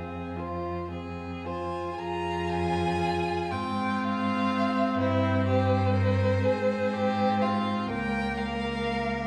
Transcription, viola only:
0.00 0.38 C4 soft
0.37 0.91 F4 soft
0.92 1.46 C4 soft
1.45 1.97 F4 soft
1.97 3.53 F4 medium
3.52 6.42 C4 medium
6.43 7.87 C4 medium
7.91 9.27 A#3 medium

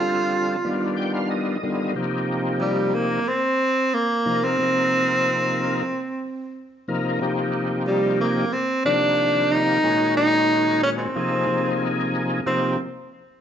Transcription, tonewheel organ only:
0.00 0.56 D3 medium
0.00 0.56 G3 medium
0.00 0.56 C4 medium
0.00 0.57 F4 medium
0.00 0.57 A4 medium
0.64 1.57 D#3 medium
0.64 1.57 G3 medium
0.64 1.57 B3 medium
0.64 1.58 D4 medium
0.64 1.58 F4 medium
0.97 1.13 G5 medium
1.14 1.29 F5 medium
1.30 1.92 D#5 medium
1.63 1.94 D3 medium
1.63 1.94 D#3 medium
1.63 1.94 G3 medium
1.63 1.94 B3 medium
1.63 1.95 F4 medium
1.95 3.19 C3 medium
1.95 3.20 F3 medium
1.95 3.20 A#3 medium
1.95 3.20 D#4 medium
1.95 3.20 G4 medium
4.26 4.57 C3 medium
4.26 4.57 F3 medium
4.26 4.57 A#3 medium
4.26 4.57 D#4 medium
4.26 4.57 A#4 medium
4.59 5.83 C3 medium
4.59 5.83 F3 medium
4.59 5.83 A#3 medium
4.59 5.83 D#4 medium
4.59 5.83 A#4 medium
6.88 7.19 C3 medium
6.88 7.20 F3 medium
6.88 7.20 A#3 medium
6.88 7.20 D#4 medium
6.88 7.20 A#4 medium
7.21 8.45 C3 medium
7.21 8.45 F3 medium
7.21 8.45 A#3 medium
7.21 8.45 D#4 medium
7.21 8.45 G4 medium
8.85 9.78 C3 medium
8.85 9.79 D#3 medium
8.85 9.78 F3 medium
8.85 9.78 A#3 medium
8.85 9.79 G4 medium
9.84 11.08 A#2 medium
9.84 11.08 D#3 medium
9.84 11.08 G#3 medium
9.84 11.08 C#4 medium
9.84 11.08 F#4 medium
11.15 11.46 C3 medium
11.15 11.45 F3 medium
11.15 11.46 A#3 medium
11.15 11.46 D#4 medium
11.15 11.46 G#4 medium
11.47 12.40 C3 medium
11.47 12.40 F3 medium
11.47 12.41 A#3 medium
11.47 12.40 D#4 medium
11.47 12.41 G#4 medium
12.46 12.77 C3 medium
12.46 12.77 F3 medium
12.46 12.77 A#3 medium
12.46 12.77 D#4 medium
12.46 12.77 G4 medium

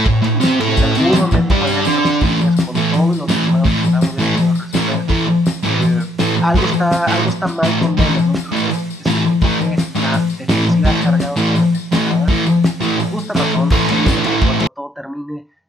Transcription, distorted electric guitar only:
0.05 0.20 A2 medium
0.22 0.37 A2 medium
0.40 0.59 C3 medium
0.40 0.59 C4 loud
0.60 0.95 A2 loud
0.60 0.95 A3 loud
0.97 1.14 C3 medium
0.97 1.14 C4 loud
1.14 muted distorted electric guitar stroke medium
1.32 muted distorted electric guitar stroke medium
1.50 1.85 G2 medium
1.50 1.85 G3 loud
1.86 2.21 D3 medium
1.86 2.21 D4 loud
2.23 2.37 A2 medium
2.23 2.37 E3 loud
2.23 2.37 A3 loud
2.75 2.90 A2 medium
2.75 2.90 E3 medium
2.75 2.91 A3 loud
3.28 3.43 A2 medium
3.28 3.44 E3 medium
3.28 3.44 A3 loud
3.64 3.79 A2 medium
3.64 3.80 E3 loud
3.64 3.80 A3 loud
4.18 4.33 A2 medium
4.18 4.34 E3 loud
4.18 4.34 A3 loud
4.74 4.88 A2 medium
4.74 4.89 E3 medium
4.74 4.89 A3 loud
5.09 5.24 A2 medium
5.09 5.24 E3 loud
5.09 5.24 A3 loud
5.63 5.78 A2 medium
5.63 5.79 E3 medium
5.63 5.79 A3 loud
6.19 6.33 A2 medium
6.19 6.33 E3 medium
6.19 6.33 A3 medium
6.56 6.69 A2 medium
6.56 6.70 E3 loud
6.56 6.70 A3 loud
7.08 7.22 A2 loud
7.08 7.23 E3 medium
7.08 7.22 A3 medium
7.63 7.77 A2 medium
7.63 7.77 E3 loud
7.63 7.77 A3 medium
7.97 8.12 A2 medium
7.97 8.13 E3 loud
7.97 8.13 A3 loud
8.52 8.66 A2 medium
8.52 8.67 E3 medium
8.52 8.67 A3 loud
9.06 9.20 A2 medium
9.06 9.21 E3 medium
9.06 9.21 A3 medium
9.42 9.56 A2 medium
9.42 9.57 E3 loud
9.42 9.57 A3 loud
9.95 10.10 A2 medium
9.95 10.10 E3 medium
9.95 10.10 A3 loud
10.49 10.63 A2 medium
10.49 10.63 E3 medium
10.49 10.64 A3 medium
10.86 11.00 A2 medium
10.86 11.00 E3 medium
10.86 11.00 A3 loud
11.36 11.52 A2 medium
11.36 11.52 E3 medium
11.36 11.53 A3 loud
11.92 12.07 A2 medium
11.92 12.08 E3 medium
11.92 12.07 A3 loud
12.29 12.43 A2 medium
12.29 12.44 E3 loud
12.29 12.44 A3 loud
12.81 12.96 A2 medium
12.81 12.96 E3 medium
12.81 12.97 A3 loud
13.36 13.50 A2 medium
13.36 13.50 E3 medium
13.36 13.51 A3 loud
13.71 13.90 A2 loud
13.71 13.91 E3 loud
13.71 13.92 A3 loud
13.91 14.05 A2 medium
13.91 14.07 E3 medium
13.91 14.07 A3 loud
14.06 14.24 A2 medium
14.06 14.26 E3 loud
14.06 14.26 A3 loud
14.24 14.41 A2 medium
14.24 14.41 E3 loud
14.24 14.43 A3 loud
14.42 14.59 A2 medium
14.42 14.59 E3 medium
14.42 14.60 A3 medium
14.60 14.67 A2 medium
14.60 14.67 E3 medium
14.60 14.67 A3 medium

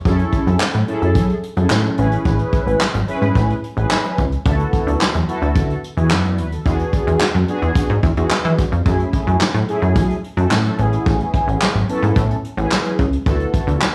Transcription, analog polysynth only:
0.05 0.62 C#4 medium
0.05 0.62 E4 medium
0.05 0.62 G#4 medium
0.05 0.63 A4 loud
0.87 1.35 C#4 loud
0.87 1.35 E4 medium
0.87 1.36 G#4 medium
0.87 1.35 A4 loud
1.56 1.96 C#4 medium
1.56 1.96 E4 medium
1.56 1.97 G#4 medium
1.56 1.98 A4 medium
1.97 2.86 C#4 medium
1.97 2.86 E4 medium
1.97 2.86 G#4 medium
1.97 2.86 B4 loud
3.08 3.56 C#4 medium
3.08 3.56 E4 medium
3.08 3.56 G#4 medium
3.08 3.56 B4 loud
3.76 4.24 C#4 medium
3.76 4.24 E4 medium
3.76 4.24 G#4 medium
3.76 4.25 B4 medium
4.45 5.03 B3 medium
4.45 5.03 E4 medium
4.45 4.52 F4 medium
4.45 5.03 A4 loud
4.52 5.06 F#4 medium
5.27 5.76 B3 medium
5.27 5.76 E4 medium
5.27 5.76 F#4 medium
5.27 5.76 A4 loud
5.96 6.44 B3 medium
5.96 6.44 E4 medium
5.96 6.45 F#4 medium
5.96 6.11 G#4 medium
6.10 6.24 F#5 medium
6.24 6.37 D5 medium
6.38 6.51 B4 medium
6.52 6.78 A4 medium
6.66 7.23 B3 medium
6.66 7.23 D4 medium
6.66 7.23 F#4 medium
6.66 7.23 G#4 loud
7.48 7.96 B3 loud
7.48 7.96 D4 medium
7.48 7.96 F#4 medium
7.48 7.96 G#4 loud
8.17 8.65 B3 medium
8.17 8.65 D4 medium
8.17 8.65 F#4 medium
8.17 8.65 G#4 medium
8.85 9.43 A3 medium
8.85 9.43 C#4 medium
8.85 9.43 E4 medium
8.85 9.43 G#4 loud
9.68 10.16 A3 medium
9.68 10.16 C#4 medium
9.68 10.16 E4 medium
9.68 10.16 G#4 loud
10.37 10.78 A3 medium
10.37 10.77 C#4 medium
10.37 10.77 E4 medium
10.37 10.79 A4 medium
10.78 11.66 B3 medium
10.78 11.66 C#4 medium
10.78 11.67 E4 medium
10.78 11.67 G#4 loud
11.88 12.36 B3 medium
11.88 12.36 C#4 medium
11.88 12.36 E4 medium
11.88 12.37 A4 medium
12.57 13.05 B3 medium
12.57 13.05 C#4 medium
12.57 13.05 E4 medium
12.57 13.05 G#4 medium
13.26 13.83 B3 medium
13.26 13.83 E4 medium
13.26 13.84 F#4 medium
13.26 13.84 A4 loud

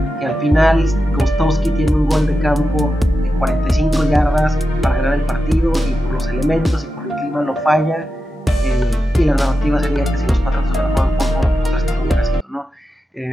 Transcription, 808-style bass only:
0.52 1.17 G1 loud
1.20 1.85 F1 loud
1.88 2.69 F1 loud
2.67 3.00 A1 loud
3.02 3.48 D#1 loud
3.47 3.69 G1 loud
3.70 4.13 D#1 loud
4.15 4.81 D#1 loud
4.83 5.49 D1 loud
5.51 6.61 D1 loud
8.47 9.12 F1 loud
9.15 9.96 F1 loud
9.95 10.27 A1 loud
10.29 10.76 D#1 loud
10.74 10.96 G1 medium
10.97 11.41 D#1 loud
11.43 12.08 D#1 loud
12.11 12.41 D1 loud

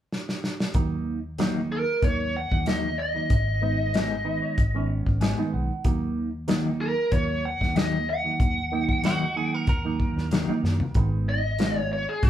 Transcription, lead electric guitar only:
1.72 2.02 A#4 medium
2.04 2.34 C#5 medium
2.37 2.67 F#5 medium
2.68 2.98 D#5 medium
2.99 4.86 D#5 medium
6.81 7.12 A#4 medium
7.12 7.43 C#5 medium
7.45 7.76 F#5 medium
7.77 8.08 D#5 medium
8.10 9.96 F#5 medium
11.29 11.78 D#5 loud
11.78 11.90 C#5 loud
11.93 12.08 C#5 medium
12.09 12.23 G#4 medium
12.24 12.29 G#4 medium

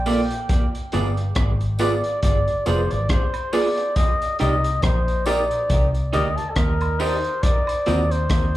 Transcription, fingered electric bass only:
0.00 0.28 A#1 loud
0.95 1.35 G1 loud
1.37 2.01 G#1 loud
2.24 2.47 G1 loud
2.67 2.90 F1 loud
2.93 3.10 G#1 medium
4.41 4.82 C2 loud
4.84 5.48 A#1 loud
5.71 6.11 C2 loud
6.15 6.38 D2 loud
6.57 7.21 D#2 loud
7.88 8.29 D#2 loud
8.31 8.57 D#2 medium

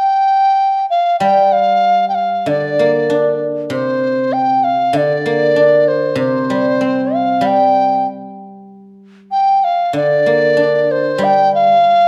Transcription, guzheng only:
1.20 3.08 G3 medium
2.46 4.31 D3 soft
2.79 4.02 A#3 soft
3.10 4.32 D4 soft
3.70 4.93 C3 soft
4.93 6.80 D3 soft
5.26 6.49 A#3 soft
5.56 6.80 D4 soft
6.15 8.04 C3 medium
6.50 7.40 G3 soft
6.81 8.06 C4 soft
7.41 9.31 G3 soft
9.93 11.82 D3 soft
10.26 11.52 A#3 soft
10.57 11.83 D4 soft
11.18 12.07 G3 medium

